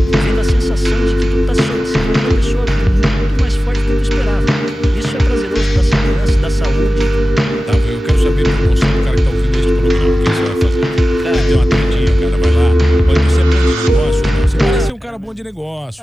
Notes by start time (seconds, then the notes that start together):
Already playing: C4 E4 F4 A4
0.13 G1, snare, ride
0.49 kick, ride
0.85 C4 E4 F4 A4, ride
1.22 ride
1.58 snare, ride
1.79 C4 E4 F4 A4
1.94 D1, snare, ride
2.14 snare, ride
2.31 G1 A#3 D4 G4 A#4, kick, ride
2.67 G1, snare, ride
2.87 kick
3.02 G1, snare, ride
3.39 kick, ride
3.75 A#3 D4 G4 A#4, ride
4.11 A#3 D4 G4 A#4, ride
4.47 snare, ride
4.68 ride
4.83 kick, ride
5.05 snare
5.20 A#3 D4 G4 A#4, kick, ride
5.56 G1, open hi-hat
5.76 kick
5.92 G1, snare, ride
6.28 kick, ride
6.64 A#3 D4 G4 A#4, ride
7.00 A#3 D4 G4 A#4, ride
7.37 snare, ride
7.73 kick, ride
8.09 G1 C4 E4 F4 A4, kick, ride
8.45 G1, snare, ride
8.65 kick
8.81 G1, snare, ride
9.18 kick, ride
9.54 C4 E4 F4 A4, ride
9.89 C4 E4 F4 A4, ride
10.26 snare, ride
10.46 ride
10.61 kick, ride
10.83 snare
10.98 C4 E4 F4 A4, kick, ride
11.34 G1, open hi-hat
11.55 kick
11.71 G1, snare, ride
12.07 kick, ride
12.43 D2 C4 E4 F4 A4, ride, reverse cymbal
12.80 snare, ride
12.99 D2, kick
13.15 snare, ride
13.36 C4 E4 F4 A4
13.52 C2, ride
13.87 G1 A#3 D4 G4 A#4, kick, ride
14.23 G1, snare, ride
14.44 kick
14.59 G1 G4, snare, ride